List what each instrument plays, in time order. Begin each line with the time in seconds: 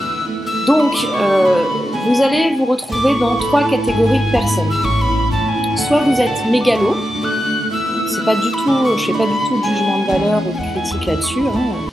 0.00 upright bass E2, steel-string acoustic guitar E3 A3 B3 E4, tin whistle E6
0.18 steel-string acoustic guitar E3 A3 B3 E4
0.25 steel-string acoustic guitar A3 B3 E4
0.42 steel-string acoustic guitar A3 B3 E4
0.46 upright bass E3, tin whistle E6
0.51 steel-string acoustic guitar E3 A3 B3 E4
0.67 steel-string acoustic guitar E3 A3 B3 E4
0.74 steel-string acoustic guitar A3 B3 E4
0.80 tin whistle B5
0.91 steel-string acoustic guitar A3 B3 E4, tin whistle D6
0.97 upright bass D2, steel-string acoustic guitar D2 A2 D3 A3 D4 F#4
1.14 steel-string acoustic guitar D3 A3 D4 F#4, tin whistle C#6
1.21 steel-string acoustic guitar D3 A3 D4 F#4
1.38 steel-string acoustic guitar D3 A3 D4 F#4
1.45 steel-string acoustic guitar D2 A2 D3 A3 D4 F#4, tin whistle B5
1.62 steel-string acoustic guitar D3 A3 D4 F#4
1.69 steel-string acoustic guitar D3 A3 D4 F#4
1.85 steel-string acoustic guitar D3 A3 D4 F#4
1.92 upright bass E2, steel-string acoustic guitar E3 G#3 B3 C#4 G#4, tin whistle G#5
2.08 steel-string acoustic guitar G#3 B3 C#4 G#4
2.17 steel-string acoustic guitar B3 C#4 G#4
2.34 steel-string acoustic guitar B3 C#4 G#4
2.89 upright bass A1, steel-string acoustic guitar A2 A3 B3 E4 A4, tin whistle D6
3.06 steel-string acoustic guitar A3 B3 E4 A4, tin whistle C#6
3.15 steel-string acoustic guitar B3 E4 A4
3.30 steel-string acoustic guitar B3 E4 A4
3.38 steel-string acoustic guitar A2 A3 B3 E4 A4, upright bass A2, tin whistle B5
3.56 steel-string acoustic guitar A3 B3 E4 A4, tin whistle A5
3.62 steel-string acoustic guitar B3 E4 A4
3.79 steel-string acoustic guitar B3 E4 A4
3.87 upright bass G#1, steel-string acoustic guitar G#3 B3 E4 G#4, tin whistle G#5
4.04 steel-string acoustic guitar G#3 B3 E4 G#4, tin whistle G#5
4.10 steel-string acoustic guitar B3 E4 G#4
4.27 steel-string acoustic guitar B3 E4 G#4
4.34 upright bass G#2, steel-string acoustic guitar G#3 B3 E4 G#4, tin whistle B5
4.49 steel-string acoustic guitar G#3 B3 E4 G#4
4.57 steel-string acoustic guitar B3 E4 G#4
4.70 steel-string acoustic guitar G#4, tin whistle E6
4.75 steel-string acoustic guitar B3 E4
4.82 upright bass A1, steel-string acoustic guitar A2 E3 B3 C#4 E4, tin whistle C#6
5.00 steel-string acoustic guitar E3 B3 C#4 E4, tin whistle B5
5.08 steel-string acoustic guitar B3 C#4 E4
5.24 steel-string acoustic guitar B3 C#4 E4
5.31 steel-string acoustic guitar A2 E3 B3 C#4 E4, upright bass A2, tin whistle A5
5.46 steel-string acoustic guitar E3 B3 C#4 E4, tin whistle G#5
5.55 steel-string acoustic guitar B3 C#4 E4
5.70 steel-string acoustic guitar B3 C#4 E4
5.77 steel-string acoustic guitar D2 A2 D3 A3 D4 F#4, upright bass D2, tin whistle F#5
5.94 steel-string acoustic guitar D3 A3 D4 F#4, tin whistle F#5
6.02 steel-string acoustic guitar D3 A3 D4 F#4
6.17 steel-string acoustic guitar D3 A3 D4 F#4
6.26 steel-string acoustic guitar D2 A2 D3 A3 D4 F#4, upright bass D3, tin whistle A5
6.43 steel-string acoustic guitar D3 A3 D4 F#4
6.51 steel-string acoustic guitar D3 A3 D4 F#4
6.60 tin whistle D6
6.67 steel-string acoustic guitar D3 A3 D4 F#4
6.73 steel-string acoustic guitar D2 A2 D3 A3 D4 F#4, upright bass D2, tin whistle C#6
6.90 steel-string acoustic guitar D3 A3 D4 F#4, tin whistle D6
6.98 steel-string acoustic guitar D3 A3 D4 F#4
7.14 steel-string acoustic guitar D3 A3 D4 F#4
7.21 steel-string acoustic guitar D2 A2 D3 A3 D4 F#4, upright bass D3, tin whistle F#6
7.37 steel-string acoustic guitar D3 A3 D4 F#4
7.45 steel-string acoustic guitar D3 A3 D4 F#4
7.61 steel-string acoustic guitar D3 A3 D4 F#4
7.70 upright bass E2, steel-string acoustic guitar E3 A3 B3 E4, tin whistle E6
7.85 steel-string acoustic guitar E3 A3 B3 E4
7.93 steel-string acoustic guitar A3 B3 E4
8.09 steel-string acoustic guitar A3 B3 E4
8.14 steel-string acoustic guitar E3 B3, tin whistle F#6
8.18 upright bass E3, steel-string acoustic guitar A3 E4, tin whistle E6
8.33 steel-string acoustic guitar E3 A3 B3 E4
8.42 steel-string acoustic guitar A3 B3 E4
8.54 steel-string acoustic guitar E4, tin whistle B5
8.60 steel-string acoustic guitar A3 B3
8.66 steel-string acoustic guitar D2 A2 D3 A3 D4 F#4, upright bass D2, tin whistle D6
8.82 steel-string acoustic guitar D3 A3 D4 F#4, tin whistle C#6
8.91 steel-string acoustic guitar D3 A3 D4 F#4
9.06 steel-string acoustic guitar D3 A3 D4 F#4
9.13 steel-string acoustic guitar D2 A2 D3 A3 D4 F#4, tin whistle B5
9.30 steel-string acoustic guitar D3 A3 D4 F#4
9.39 steel-string acoustic guitar D3 A3 D4 F#4
9.54 steel-string acoustic guitar D3 A3 D4 F#4
9.63 upright bass E2, steel-string acoustic guitar E3 G#3 B3 C#4 G#4, tin whistle G#5
9.80 steel-string acoustic guitar G#3 B3 C#4 G#4
9.87 steel-string acoustic guitar B3 C#4 G#4
10.02 steel-string acoustic guitar B3 C#4 G#4
10.08 steel-string acoustic guitar E3 G#3 B3 C#4 G#4, upright bass E3
10.25 steel-string acoustic guitar G#3 B3 C#4 G#4
10.35 steel-string acoustic guitar B3 C#4 G#4
10.51 steel-string acoustic guitar B3 C#4 G#4, tin whistle G#5
10.58 upright bass E2, steel-string acoustic guitar E3 G#3 B3 E4, tin whistle F#5
10.74 steel-string acoustic guitar E3 G#3 B3 E4, tin whistle G#5
10.84 steel-string acoustic guitar G#3 B3 E4
10.91 upright bass E2, tin whistle E6
10.99 steel-string acoustic guitar G#3 B3 E4
11.06 upright bass E2, steel-string acoustic guitar E3 G#3 B3 E4, tin whistle E6
11.22 steel-string acoustic guitar E3 G#3 B3 E4, tin whistle C#6
11.30 steel-string acoustic guitar G#3 B3 E4
11.39 upright bass A1, tin whistle B5
11.45 steel-string acoustic guitar G#3 B3 E4
11.53 steel-string acoustic guitar D2 A2 D3 A3 D4 E4, upright bass D2, tin whistle A5
11.70 steel-string acoustic guitar D3 A3 D4 E4, tin whistle C#6
11.80 steel-string acoustic guitar D3 A3 D4 E4
11.84 tin whistle B5 C#6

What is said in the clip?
Donc, euh, vous allez vous retrouver dans trois catégories de personnes. Soit vous êtes mégalo, c'est pas du tout, je fais pas du tout de jugement de valeur ou de critique là-dessus. Hein.